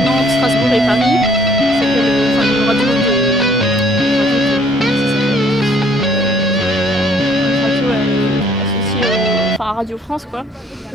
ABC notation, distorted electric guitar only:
X:1
M:4/4
L:1/8
Q:"Swing" 1/4=100
K:C#m
V:1 name="Distorted electric guitar" clef=bass
[C,,C,]2 [B,,B,]2 [G,,G,] [C,,C,]3 | [C,,C,]2 [B,,B,]2 [G,,G,] [C,,C,]3 | [C,,C,]4 [=G,,=G,]2 [F,,F,]2 | [C,,C,]4 [=G,,=G,]2 [F,,F,]2 |]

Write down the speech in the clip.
Nantes, Strasbourg et Paris. Ça s'appelle. euh, Enfin, une radio de. Une radio de. Comment ça s'appelle Euh, Une radio associée au. Enfin, à Radio France, quoi.